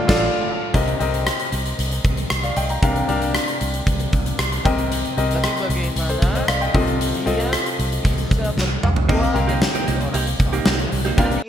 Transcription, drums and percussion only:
0.09 kick, snare, crash
0.74 kick, closed hi-hat
0.88 closed hi-hat
1.00 closed hi-hat
1.14 closed hi-hat
1.27 cross-stick, closed hi-hat
1.40 closed hi-hat
1.52 closed hi-hat
1.66 closed hi-hat
1.79 closed hi-hat
1.91 closed hi-hat
2.04 kick, closed hi-hat
2.17 closed hi-hat
2.30 cross-stick, closed hi-hat
2.43 closed hi-hat
2.56 closed hi-hat
2.69 closed hi-hat
2.83 kick, closed hi-hat
2.96 closed hi-hat
3.09 closed hi-hat
3.22 closed hi-hat
3.34 cross-stick, closed hi-hat
3.48 closed hi-hat
3.61 closed hi-hat
3.74 closed hi-hat
3.87 kick, closed hi-hat
4.00 closed hi-hat
4.13 kick, closed hi-hat
4.26 closed hi-hat
4.39 cross-stick, closed hi-hat
4.52 closed hi-hat
4.65 kick, closed hi-hat
4.78 closed hi-hat
4.92 closed hi-hat
5.05 closed hi-hat
5.18 closed hi-hat
5.31 closed hi-hat
5.44 cross-stick, closed hi-hat
5.57 closed hi-hat
5.70 closed hi-hat
5.83 closed hi-hat
5.96 closed hi-hat
6.09 closed hi-hat
6.22 kick, closed hi-hat
6.35 closed hi-hat
6.48 cross-stick, closed hi-hat
6.61 closed hi-hat
6.75 kick, open hi-hat
6.87 closed hi-hat
7.01 closed hi-hat
7.14 closed hi-hat
7.27 closed hi-hat
7.40 closed hi-hat
7.53 cross-stick, closed hi-hat
7.66 closed hi-hat
7.80 closed hi-hat
7.92 closed hi-hat
8.05 kick, closed hi-hat
8.18 closed hi-hat
8.31 kick, closed hi-hat
8.44 closed hi-hat
8.58 snare
8.83 mid tom
8.96 floor tom
9.09 kick, splash
9.23 closed hi-hat
9.36 closed hi-hat
9.49 closed hi-hat
9.62 snare
9.75 closed hi-hat
9.88 closed hi-hat
10.01 closed hi-hat
10.14 closed hi-hat
10.27 closed hi-hat
10.40 kick, closed hi-hat
10.53 closed hi-hat
10.66 snare
10.79 closed hi-hat
10.92 open hi-hat
11.05 closed hi-hat
11.18 kick, closed hi-hat
11.31 closed hi-hat

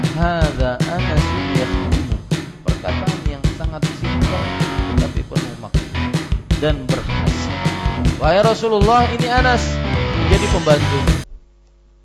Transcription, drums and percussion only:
0.03 snare, open hi-hat
0.22 kick
0.42 kick, snare, open hi-hat
0.60 kick
0.80 snare, open hi-hat
1.17 kick, snare, open hi-hat
1.55 snare, open hi-hat
1.74 kick
1.92 kick, snare, open hi-hat
2.12 kick
2.31 snare, open hi-hat
2.68 kick, snare, open hi-hat
3.07 snare, open hi-hat
3.26 kick
3.44 kick, snare, open hi-hat
3.64 kick
3.82 snare, open hi-hat
4.22 kick, snare, open hi-hat
4.60 snare, open hi-hat
4.79 kick
4.98 kick, snare, open hi-hat
5.17 kick
5.36 snare, open hi-hat
5.74 kick, snare, open hi-hat
6.14 snare, open hi-hat
6.32 kick
6.51 kick, snare, open hi-hat
6.70 kick
6.89 snare, open hi-hat
7.27 kick, snare, open hi-hat
7.65 snare, open hi-hat
7.86 kick
8.05 kick, snare, open hi-hat
8.24 kick
8.43 snare, open hi-hat
8.81 kick, snare, open hi-hat
9.19 snare, open hi-hat
9.38 kick
9.57 snare
9.94 mid tom
10.14 floor tom
10.32 kick, snare, crash
10.51 kick
10.70 snare, open hi-hat
11.07 kick, snare, open hi-hat

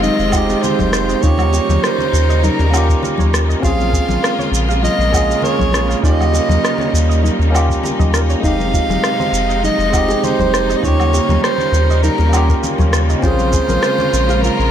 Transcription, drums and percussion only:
0.02 high bongo, high conga, shaker
0.19 shaker
0.32 kick, low woodblock, shaker
0.49 high bongo, shaker
0.64 low conga, shaker
0.79 kick, high conga, shaker
0.93 cross-stick, shaker
1.09 high bongo, shaker
1.23 kick, shaker
1.38 high conga, low woodblock, shaker
1.53 high bongo, shaker
1.70 high conga, low conga, shaker
1.84 cross-stick, shaker
1.98 low conga, shaker
2.14 high bongo, shaker
2.30 shaker
2.44 high conga, shaker
2.59 high bongo, shaker
2.74 low woodblock, shaker
2.89 kick, shaker
3.03 low conga, shaker
3.18 kick, high bongo, high conga, shaker
3.34 cross-stick, shaker
3.50 shaker
3.63 kick, high bongo, shaker
3.79 high conga, shaker
3.93 kick, shaker
4.08 high conga, low conga, shaker
4.23 cross-stick, high bongo, shaker
4.39 low conga, shaker
4.54 shaker
4.69 high bongo, shaker
4.83 high conga, shaker
5.01 shaker
5.13 kick, low woodblock, shaker
5.29 high bongo, shaker
5.42 low conga, shaker
5.59 kick, high conga, shaker
5.73 cross-stick, high bongo, shaker
5.91 shaker
6.03 kick, shaker
6.20 high conga, low woodblock, shaker
6.33 high bongo, shaker
6.49 high conga, low conga, shaker
6.65 cross-stick, shaker
6.78 high bongo, low conga, shaker
6.95 shaker
7.11 shaker
7.23 high conga, shaker
7.40 high bongo, shaker
7.55 low woodblock, shaker
7.70 kick, shaker
7.83 high bongo, low conga, shaker
7.99 kick, high conga, shaker
8.14 cross-stick, shaker
8.30 shaker
8.44 kick, shaker
8.60 high bongo, high conga, shaker
8.74 kick, shaker
8.90 high conga, low conga, shaker
9.04 cross-stick, high bongo, shaker
9.20 low conga, shaker
9.34 shaker
9.50 shaker
9.64 high bongo, high conga, shaker
9.80 shaker
9.93 kick, low woodblock, shaker
10.09 high bongo, shaker
10.23 low conga, shaker
10.39 kick, high conga, shaker
10.54 cross-stick, shaker
10.70 high bongo, shaker
10.83 kick, shaker
11.00 high conga, low woodblock, shaker
11.13 high bongo, shaker
11.29 high conga, low conga, shaker
11.44 cross-stick, shaker
11.58 low conga, shaker
11.74 high bongo, shaker
11.90 shaker
12.03 high conga, shaker
12.18 high bongo, shaker
12.33 low woodblock, shaker
12.49 kick, shaker
12.63 low conga, shaker
12.78 kick, high bongo, high conga, shaker
12.93 cross-stick, shaker
13.09 shaker
13.22 kick, high bongo, shaker
13.39 high conga, shaker
13.53 kick, shaker
13.68 high conga, low conga, shaker
13.83 cross-stick, high bongo, shaker
13.98 low conga, shaker
14.14 shaker
14.29 high bongo, shaker
14.43 high conga, shaker
14.60 shaker

